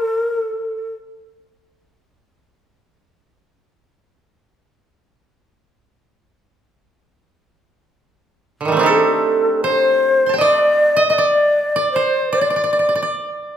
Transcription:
0.00 1.21 A4 soft
0.00 0.21 A4 medium
0.00 0.04 A#4 medium
0.00 0.83 C5 medium
0.21 0.36 A#4 medium
0.36 0.92 A4 medium
8.61 8.83 D3 soft
8.65 8.85 D#3 soft
8.65 8.92 G3 soft
8.72 11.60 A3 soft
8.77 11.37 C4 soft
8.77 10.44 D4 soft
8.81 10.47 D#4 soft
8.81 10.87 G4 soft
8.86 10.76 A4 soft
8.86 9.61 A4 medium
9.63 10.35 C5 medium
9.63 11.35 C5 medium
10.26 11.55 A5 soft
10.26 11.39 C6 soft
10.34 11.68 G5 soft
10.38 11.04 D5 medium
10.38 11.03 D5 medium
10.38 10.96 D#5 soft
10.97 11.09 D#5 medium
11.09 11.15 D#5 medium
11.09 11.24 D#5 soft
11.14 11.92 D5 medium
11.18 11.75 D5 medium
11.76 12.32 D5 medium
11.92 12.29 C5 medium
11.92 13.56 C5 soft
12.32 13.09 D5 medium
12.32 12.41 D5 soft
12.41 12.50 D5 soft
12.50 12.56 D5 soft
12.56 12.63 D5 soft
12.64 12.72 D5 soft
12.73 12.79 D5 soft
12.79 12.88 D5 soft
12.89 12.95 D5 soft
12.95 13.02 D5 soft
13.02 13.56 D5 soft

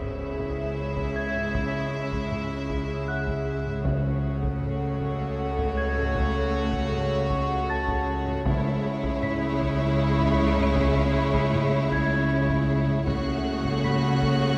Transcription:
0.00 3.81 C#2 medium
0.00 0.35 C#3 medium
0.00 3.81 C#3 soft
0.00 3.81 G#3 medium
0.00 3.82 E4 medium
0.00 3.82 G#4 medium
0.00 3.82 C#5 medium
0.00 3.81 E5 medium
0.00 1.50 B6 soft
0.00 taiko low-mid soft
0.00 impact medium
0.40 taiko medium
0.97 taiko medium
1.16 3.43 G#6 soft
1.36 taiko low-mid soft
1.55 taiko medium
2.12 taiko medium
2.32 taiko low-mid medium
2.70 taiko medium
3.08 5.35 F#5 soft
3.08 5.35 F#6 soft
3.27 taiko medium
3.66 taiko low-mid soft
3.84 8.42 C#2 medium
3.84 4.96 C#3 medium
3.84 8.43 C#3 medium
3.84 8.43 A3 medium
3.84 8.43 F#4 medium
3.84 8.47 A4 medium
3.84 8.42 C#5 medium
3.84 8.43 C#5 medium
3.84 8.46 F#5 medium
3.84 taiko medium
4.43 taiko medium
4.62 taiko low-mid medium
5.01 taiko medium
5.59 taiko medium
5.77 8.04 G#6 soft
5.97 taiko low-mid soft
6.16 taiko loud
6.73 taiko medium
6.92 taiko low-mid medium
7.30 taiko medium
7.70 9.97 A5 soft
7.70 9.96 A6 medium
7.88 taiko medium
8.27 taiko low-mid soft
8.46 13.04 C#2 medium
8.46 9.58 C#3 medium
8.46 13.04 C#3 medium
8.46 13.04 G#3 medium
8.46 13.04 E4 medium
8.46 13.09 E4 medium
8.46 13.04 C#5 medium
8.46 13.05 C#5 medium
8.46 13.09 E5 medium
8.46 taiko loud
9.04 taiko medium
9.22 11.50 B6 medium
9.22 taiko low-mid medium
9.61 taiko medium
10.19 taiko medium
10.58 taiko low-mid soft
10.76 taiko loud
11.34 taiko medium
11.53 taiko low-mid medium
11.92 14.19 G#6 soft
11.92 taiko medium
12.50 taiko medium
12.88 taiko low-mid soft
13.07 14.57 C#2 medium
13.07 13.14 C#3 soft
13.07 14.57 C#3 medium
13.07 14.57 A3 medium
13.07 14.57 F#4 medium
13.07 14.57 A4 medium
13.07 14.57 C#5 medium
13.07 14.57 F#5 medium
13.07 14.57 C#6 medium
13.07 14.57 F#6 medium
13.07 taiko loud
13.15 13.21 C#3 soft
13.23 13.29 C#3 soft
13.30 13.36 C#3 soft
13.37 13.44 C#3 soft
13.53 13.59 C#3 soft
13.60 13.66 C#3 soft
13.65 13.74 C#3 soft
13.65 taiko medium
13.76 13.81 C#3 soft
13.82 13.89 C#3 soft
13.82 14.57 B5 soft
13.82 14.57 B6 soft
13.82 taiko low-mid medium
13.90 13.97 C#3 soft
13.98 14.04 C#3 soft
14.06 14.12 C#3 soft
14.13 14.19 C#3 soft
14.23 taiko medium
14.28 14.34 C#3 soft
14.35 14.41 C#3 soft
14.42 14.49 C#3 soft
14.50 14.56 C#3 soft

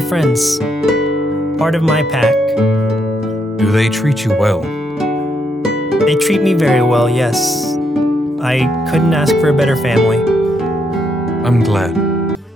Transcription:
0.00 0.59 D3 medium
0.00 0.57 F#4 medium
0.00 0.22 B4 medium
0.23 0.82 A4 medium
0.60 2.57 D3 medium
0.60 1.57 D4 medium
0.83 1.57 A4 medium
0.88 1.87 B4 loud
1.59 2.54 D4 medium
1.88 2.22 B4 medium
2.23 4.28 C#5 medium
2.57 4.62 A2 medium
2.57 2.88 A4 medium
2.90 4.58 A4 soft
3.23 4.58 E4 soft
3.59 4.59 A3 medium
4.30 4.59 C#5 soft
4.63 6.64 D3 medium
4.97 5.98 D4 soft
4.97 5.91 F#4 medium
5.65 6.32 B4 medium
5.91 5.98 G4 medium
5.99 6.61 D4 medium
5.99 6.66 A4 medium
6.33 7.31 E4 medium
6.65 8.60 D3 medium
6.65 7.31 F#4 medium
6.98 7.62 D4 medium
7.33 8.61 F#4 medium
7.63 7.95 D4 soft
7.96 8.56 D4 medium
8.59 10.58 E2 medium
8.92 9.90 G3 medium
8.92 9.93 G4 medium
9.28 9.60 A4 medium
9.61 9.93 B4 loud
9.91 10.54 G3 medium
9.96 10.94 A4 medium
10.27 12.35 G4 medium
10.59 12.35 E2 medium
10.93 11.94 G3 medium
11.28 11.59 E4 soft
11.60 12.28 E4 soft
11.95 12.35 G3 medium
12.29 12.35 E4 soft

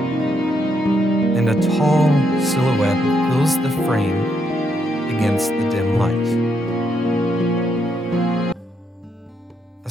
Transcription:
0.00 0.85 C3 medium
0.00 1.56 C3 medium
0.00 1.56 G3 medium
0.00 1.56 D#4 medium
0.00 0.13 F4 medium
0.12 0.84 D#4 medium
0.85 1.48 G3 medium
0.85 1.22 D#4 medium
1.22 1.58 A#3 medium
1.57 3.74 F3 medium
1.57 3.04 F3 medium
1.57 3.74 C4 medium
1.57 3.74 G#4 medium
1.95 2.31 C4 medium
2.32 2.68 G#4 medium
2.69 3.03 C4 medium
3.04 3.39 C4 medium
3.04 3.41 G#4 medium
3.40 3.77 C4 medium
3.76 5.93 D#3 medium
3.76 5.22 D#3 medium
3.76 8.08 A#3 medium
3.76 4.50 F4 medium
3.76 5.92 G4 medium
4.50 5.22 D#4 medium
5.22 5.57 A#3 medium
5.22 5.59 D#4 medium
5.59 5.95 A#3 medium
5.94 7.40 A#2 loud
5.94 8.52 F3 medium
5.94 8.10 C#4 medium
6.32 6.68 A#3 medium
6.68 7.04 F4 medium
7.05 7.41 A#3 medium
7.40 8.02 F3 medium
7.40 7.76 F4 medium
7.77 8.13 A#3 medium
8.12 8.52 F3 medium
8.12 8.52 C4 medium
8.12 8.52 F4 medium
8.12 8.52 G#4 medium

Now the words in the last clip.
And a tall silhouette fills the frame against the dim light. A